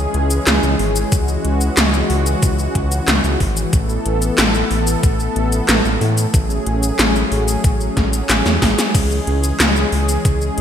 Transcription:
Already playing: E3 G#3 C#4 G#4
0.14 C#2, closed hi-hat
0.30 closed hi-hat, cabasa
0.47 C#2, snare, clap, closed hi-hat, cabasa
0.63 C#2, cabasa
0.79 G#1, open hi-hat
0.96 closed hi-hat, cabasa
1.12 C#2 F#4, kick, closed hi-hat, cabasa
1.28 cabasa
1.45 C#2, closed hi-hat
1.61 closed hi-hat, cabasa
1.77 C#2, snare, clap, closed hi-hat, cabasa
1.94 cabasa
2.10 C#2, open hi-hat
2.26 closed hi-hat, cabasa
2.43 C#2, kick, closed hi-hat, cabasa
2.59 cabasa
2.75 C#2, kick, closed hi-hat
2.92 closed hi-hat, cabasa
3.08 C#2, snare, clap, closed hi-hat, cabasa
3.24 C#2, cabasa
3.40 G#1, kick, open hi-hat
3.57 closed hi-hat, cabasa
3.73 A1 A3 B3 A4, kick, closed hi-hat, cabasa
3.89 cabasa
4.06 A1, closed hi-hat
4.22 closed hi-hat, cabasa
4.38 A1, snare, clap, closed hi-hat, cabasa
4.55 cabasa
4.71 A1, open hi-hat
4.87 closed hi-hat, cabasa
5.03 A1, kick, closed hi-hat, cabasa
5.20 cabasa
5.36 A1, closed hi-hat
5.52 closed hi-hat, cabasa
5.69 A1, snare, clap, closed hi-hat, cabasa
5.85 A1, cabasa
6.01 A2, open hi-hat
6.18 closed hi-hat, cabasa
6.34 A1 F#3 C#4 G#4, kick, closed hi-hat, cabasa
6.50 cabasa
6.66 A1, closed hi-hat
6.83 closed hi-hat, cabasa
6.99 A1, snare, clap, closed hi-hat, cabasa
7.15 cabasa
7.32 A1, open hi-hat
7.48 closed hi-hat, cabasa
7.64 A1, kick, closed hi-hat, cabasa
7.81 cabasa
7.97 A1, kick, snare, closed hi-hat
8.13 closed hi-hat, cabasa
8.29 A1, snare, clap, closed hi-hat, cabasa
8.46 E2, snare, cabasa
8.62 A1, kick, snare, open hi-hat
8.79 snare, closed hi-hat, cabasa
8.95 C#2 E3 G#3 C#4, kick, closed hi-hat, crash, cabasa
9.11 cabasa
9.27 C#2, closed hi-hat
9.44 closed hi-hat, cabasa
9.60 C#2, snare, clap, closed hi-hat, cabasa
9.76 cabasa
9.92 C#2, open hi-hat
10.09 closed hi-hat, cabasa
10.25 C#2, kick, closed hi-hat, cabasa
10.41 cabasa

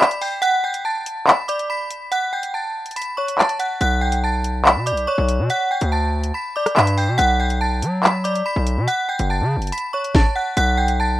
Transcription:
0.00 B5 B6, clap
0.11 closed hi-hat
0.21 G5 G6, open hi-hat
0.42 F#5 F#6, closed hi-hat
0.64 G5 G6
0.74 closed hi-hat
0.85 A5 A6
1.06 closed hi-hat
1.27 B5 B6, clap
1.48 D5 D6, closed hi-hat
1.59 closed hi-hat
1.70 B5 B6
1.91 closed hi-hat
2.12 F#5 F#6, closed hi-hat
2.33 G5 G6
2.43 closed hi-hat
2.54 A5 A6
2.86 closed hi-hat
2.91 closed hi-hat
2.96 B5 B6, closed hi-hat
3.02 closed hi-hat
3.17 C#5 C#6
3.28 closed hi-hat
3.39 A5 A6, clap
3.49 closed hi-hat
3.59 F#5 F#6, closed hi-hat
3.81 B1 F#5 F#6, closed hi-hat
4.01 G5 G6
4.12 closed hi-hat
4.24 A5 A6
4.44 closed hi-hat
4.65 B5 B6, clap
4.76 B2
4.86 D5 D6, closed hi-hat
4.92 B1
4.97 closed hi-hat
5.07 C#5 C#6
5.18 B1
5.29 closed hi-hat
5.39 B2
5.50 F#5 F#6, closed hi-hat
5.71 G5 G6
5.81 D2, closed hi-hat
5.92 A5 A6
6.24 closed hi-hat
6.34 B5 B6
6.56 D5 D6
6.66 cross-stick, closed hi-hat
6.76 G2 B5 B6, clap
6.87 closed hi-hat
6.98 G5 G6, open hi-hat
7.08 B2
7.18 B1 F#5 F#6, closed hi-hat
7.40 G5 G6
7.50 closed hi-hat
7.61 A5 A6
7.82 F#3, closed hi-hat
8.03 B5 B6, clap
8.24 D5 D6, closed hi-hat
8.35 closed hi-hat
8.46 B5 B6
8.56 B1
8.67 closed hi-hat
8.77 B2
8.88 F#5 F#6, closed hi-hat
9.09 G5 G6
9.19 F#1, closed hi-hat
9.30 A5 A6
9.41 C#3
9.56 F#1
9.62 closed hi-hat
9.67 closed hi-hat
9.72 B5 B6, closed hi-hat
9.78 closed hi-hat
9.93 C#5 C#6
10.04 closed hi-hat
10.15 A5 A6, kick, snare
10.36 F#5 F#6
10.57 B1 F#5 F#6, closed hi-hat
10.77 G5 G6
10.88 closed hi-hat
11.00 A5 A6

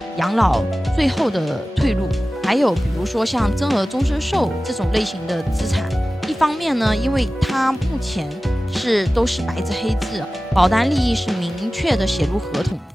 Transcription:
Already playing: E4 B4 D5 F#5 G5
0.23 D5, closed hi-hat
0.41 D2, kick
0.53 F#2 F#4 A#4 C#5, closed hi-hat
0.71 E5, closed hi-hat
0.85 F#5, kick, closed hi-hat
1.17 snare, closed hi-hat
1.37 snare
1.47 F#4 A#4 C#5, closed hi-hat
1.79 B1 D4 F#4 B4 C#5, kick, closed hi-hat
2.11 kick, closed hi-hat
2.32 B4
2.44 snare, closed hi-hat
2.76 B1, kick, closed hi-hat
2.92 F#4 B4 D5
3.06 closed hi-hat
3.26 closed hi-hat
3.38 F#2 B4, kick, closed hi-hat
3.70 snare, closed hi-hat
4.00 D2 F#4 B4 D5, kick, closed hi-hat
4.33 E2 E4 B4 D5 F#5 G5, closed hi-hat
4.51 A#4
4.64 B4, closed hi-hat
4.84 kick
4.94 E4 B4 D5 F#5 G5, snare, closed hi-hat
5.28 D5, closed hi-hat
5.47 D2, kick
5.59 F#2 F#4 A#4 C#5, closed hi-hat
5.77 E5, closed hi-hat
5.90 F#5, kick, closed hi-hat
6.23 snare, closed hi-hat
6.42 snare
6.53 F#4 A#4 C#5, open hi-hat
6.85 B1 D4 F#4 B4 C#5, kick, closed hi-hat
7.16 kick, closed hi-hat
7.35 B4
7.49 snare, closed hi-hat
7.81 B1, kick, closed hi-hat
7.97 F#4 B4 D5
8.12 closed hi-hat
8.31 closed hi-hat
8.43 F#2 B4, kick, closed hi-hat
8.75 snare, closed hi-hat
9.05 D2 F#4 B4 D5, kick, closed hi-hat
9.38 E2 E4 B4 D5 F#5 G5, closed hi-hat
9.56 A#4
9.71 B4, closed hi-hat
9.89 kick
9.99 E4 B4 D5 F#5 G5, snare, closed hi-hat
10.33 D5, closed hi-hat
10.52 D2, kick
10.64 F#2 F#4 A#4 C#5, closed hi-hat
10.82 E5, closed hi-hat
10.96 F#5, kick, closed hi-hat
11.28 snare, closed hi-hat
11.48 snare
11.58 F#4 A#4 C#5, closed hi-hat
11.90 B1 D4 F#4 B4 C#5, kick, closed hi-hat
12.21 kick, closed hi-hat
12.43 B4
12.54 snare, closed hi-hat

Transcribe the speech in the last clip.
养老最后的退路。还有比如说像增额终身寿这种类型的资产，一方面呢，因为它目前是都是白纸黑字，保单利益是明确的写入合同，